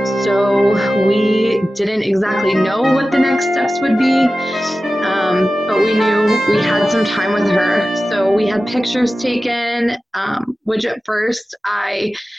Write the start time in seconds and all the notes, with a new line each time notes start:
Already playing: C2 C3 C4 C5
0.52 C2 C3 C4 C5
2.24 C2 C3 C4 C5
2.53 D#2 D#3 D#4 D#5
2.82 D#2 D#3 D#4 D#5
3.11 F1 F3 A3 F4 F5
3.96 F3 A3 F4 F5
4.25 C4 C5
4.52 D#4 D#5
4.82 F3 A3 D4 D5
5.67 F3 A3 C4 C5
5.97 A3 A4
6.24 C4 C5
6.53 A#1 A#2 F3 A#3 D4 D5
7.37 F3 A#3 D4 D5